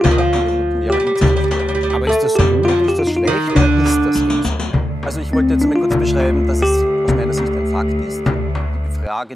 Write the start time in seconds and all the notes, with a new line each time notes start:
0.01 D2 F3 F4, riq, darbuka dum, frame drum
0.11 D#3
0.18 F3
0.33 riq, darbuka tek, frame drum
0.48 riq
0.90 G3 G4
1.00 G3
1.07 G3, darbuka ka
1.15 G3
1.21 D2 G3, riq, darbuka dum, frame drum
1.29 G3
1.36 G3, riq
1.44 G3
1.51 G3, riq, darbuka tek, frame drum
1.59 G3
1.69 G3
1.75 G3
1.81 G3, riq
1.90 G3
2.07 A3 A4
2.24 darbuka ka
2.35 F2 G3 G4, riq, darbuka dum
2.40 frame drum
2.63 G3 F4
2.68 F3, riq, darbuka tek, frame drum
2.83 riq, darbuka ka
2.88 G4
2.99 F4
3.07 D#4
3.13 darbuka ka
3.17 F4
3.25 D#3 D#4
3.42 riq
3.47 D#3 D#4
3.55 D2 D3 D4, riq, darbuka dum, frame drum
3.71 riq, darbuka ka
3.86 riq, darbuka tek, frame drum
4.01 darbuka ka
4.15 C2, riq
4.30 riq
4.44 D2, riq
4.59 riq, darbuka ka
4.73 D2, darbuka dum, frame drum
5.03 darbuka tek, frame drum
5.33 C4
5.61 D4, darbuka ka
5.76 F4, darbuka ka
5.91 D2, darbuka dum, frame drum
6.06 darbuka ka
6.20 darbuka tek, frame drum
6.62 G4
6.93 darbuka ka
7.08 D2, darbuka dum, frame drum
7.37 darbuka tek, frame drum
7.97 darbuka ka
8.11 darbuka ka
8.26 D2, darbuka dum, frame drum
8.41 darbuka ka
8.55 darbuka tek, frame drum